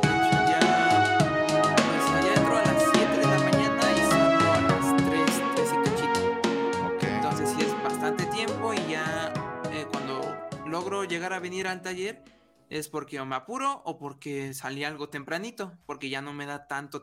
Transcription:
<<
  \new Staff \with { instrumentName = "Analog synth lead" } { \time 4/4 \key e \lydian \tempo 4 = 103 fis''4 fis''4 dis''4 cis''4 | dis''4. dis''8 cis''8 dis''8 e''4 | cis''8 cis''4 ais'8 ais'4 ais'4 | gis'2~ gis'8 cis''8 dis''4 |
b'8 dis''8 e''4 cis''8 b'4 dis''8 | e''2. r4 | }
  \new Staff \with { instrumentName = "Analog polysynth" } { \time 4/4 \key e \lydian <e' fis' gis'>1 | <cis' e' cis''>1 | <cis' fis' ais'>1 | <b fis' gis'>1 |
<e' fis' gis'>1 | <cis' e' cis''>1 | }
  \new Staff \with { instrumentName = "Analog synth bass" } { \clef bass \time 4/4 \key e \lydian gis,,16 r16 gis,,16 r16 gis,,16 r16 gis,16 r16 gis,,16 r16 gis,,16 gis,,16 gis,,16 r16 dis,16 r16 | cis,16 r16 cis,16 r16 cis,16 r16 cis16 r16 cis,16 r16 cis,16 cis,16 cis,16 r16 gis,16 r16 | fis,,16 r16 fis,16 r16 fis,,16 r16 fis,,16 r16 fis,,16 r16 fis,16 r16 fis,,16 r16 fis,16 r16 | gis,,16 r16 gis,16 r16 gis,,16 r16 gis,,16 r16 gis,,16 r16 gis,16 r16 gis,,16 r16 gis,16 r16 |
gis,,16 r16 gis,16 r16 gis,,16 r16 gis,,16 r16 gis,,16 r16 gis,16 r16 gis,,16 r16 gis,16 r16 | cis,16 r16 cis16 r16 cis,16 r16 cis,16 r16 cis,16 r16 cis16 r16 cis,16 r16 cis16 r16 | }
  \new DrumStaff \with { instrumentName = "Drums" } \drummode { \time 4/4 <hh bd>8 <hh bd>16 hh16 <hh sn>8 hh16 hh16 <hh bd>8 hh16 hh16 <hc hh sn>8 hh16 hh16 | <hh bd>8 <hh bd>16 hh16 <hh sn>8 hh16 hh16 <hh bd>8 hh16 hh16 <hh tommh>8 <hho toml>16 <hh tomfh>16 | <hh bd>8 <hh bd>8 <hh sn>8 hh8 <hh bd>8 hh8 <hh sn>8 hh8 | <hh bd>8 <hh bd>8 <hh sn>8 hh8 <hh bd>8 hh8 <hh sn>8 <hh bd>8 |
<hh bd>8 <hh bd>8 <hh sn>8 hh8 <hh bd>8 hh8 <hh sn>8 hh8 | <hh bd>8 <hh bd>8 <hh sn>8 hh8 <hh bd>8 <hh bd>8 <hh tommh>8 <hh toml>16 tomfh16 | }
>>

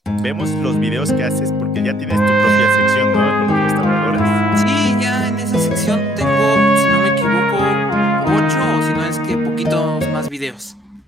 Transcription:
<<
  \new Staff \with { instrumentName = "Muted trumpet" } { \time 6/8 \key aes \major \tempo 4. = 58 r2. | c''4. aes'8 g'8 f'8 | e'4 r2 | des''4. bes'8 aes'8 f'8 |
ees'4 r2 | }
  \new Staff \with { instrumentName = "Nylon-string guitar" } { \clef bass \time 6/8 \key aes \major << { r2. | r2. | r2 b'16 des''16 ees''8 | r2. |
r2 ees''8 des''8 | } \\ { aes,8 ees8 aes8 c'4 aes8 | aes,8 aes8 c'8 aes8 ees8 aes8 | gis,8 gis8 b8 gis8 e8 gis8 | des8 aes8 des8 aes8 des8 aes8 |
ees8 bes8 ees8 bes8 ees8 bes8 | } >> }
>>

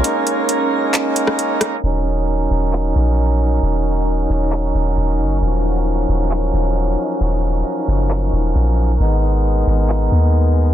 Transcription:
<<
  \new Staff \with { instrumentName = "Synth texture" } { \time 4/4 \key ees \minor \tempo 4 = 134 <des' bes' aes''>1 | <ees' des'' ges''>1~ | <ees' des'' ges''>1~ | <ees' des'' ges''>1~ |
<ees' des'' ges''>1 | <ces' bes' aes''>1 | }
  \new Staff \with { instrumentName = "Accordion" } { \time 4/4 \key ees \minor << { <bes bes'>1 | bes'1~ | bes'1~ | bes'1~ |
bes'1~ | bes'1 | } \\ { ees'1 | ees'1~ | ees'1 | f1~ |
f1 | ees'1 | } >> }
  \new Staff \with { instrumentName = "Accordion" } { \time 4/4 \key ees \minor <aes des'>1 | <ges des'>1~ | <ges des'>1~ | <ges des'>1~ |
<ges des'>1 | <aes ces'>1 | }
  \new Staff \with { instrumentName = "808-style bass" } { \clef bass \time 4/4 \key ees \minor r1 | ees,,4. ees,,4 bes,,4. | ees,,4. ees,,4 ees,,8 ees,,8 ges,,8 | ees,,4. ees,,4 ees,,4 r8 |
ees,,4 r8 ges,,4 ees,,8 bes,,4 | aes,,4. aes,,4 ees,4. | }
  \new DrumStaff \with { instrumentName = "Drums" } \drummode { \time 4/4 hh8 hh8 hh4 <hc hh>8 hh16 ss16 hh8 <hh ss>8 | r4 r4 hc4 r4 | r4 r4 hc4 r4 | r4 r4 hc4 r4 |
r4 r4 hc4 r4 | r4 r4 hc4 r4 | }
>>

